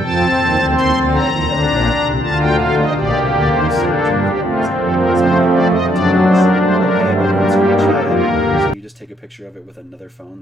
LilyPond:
<<
  \new Staff \with { instrumentName = "Pipe organ" } { \time 4/4 \key bes \major \tempo 4 = 82 << { a''4 c'''8 bes''4. a''16 g''16 f''16 ees''16 | \key g \minor d''8 d''16 c''16 bes'16 a'8 g'16 f'8 a'16 bes'16 c''8 d''16 ees''16 | d''8 c''16 bes'16 c''16 bes'8 c''16 bes'16 g'8 a'16 bes'4 | } \\ { c'2 d'4 f'4 | g'4 d'4 r2 | d'2 d'8 ees'8 f'8 g'8 | } >> }
  \new Staff \with { instrumentName = "Pipe organ" } { \clef bass \time 4/4 \key bes \major << { r1 | \key g \minor bes2 c'4 a4 | r4 g8 a8 bes2 | } \\ { <f, f>8 <ees, ees>16 <d, d>16 <ees, ees>16 <d, d>8 <ees, ees>16 <d, d>16 <bes,, bes,>8 <c, c>16 <d, d>4 | <bes,, bes,>16 <c, c>16 <d, d>16 <ees, ees>16 <f, f>8 <g, g>8 a8 <f, f>4. | <fis, fis>4 a8 <g, g>4. <f, f>16 <ees, ees>16 <d, d>16 <c, c>16 | } >> }
>>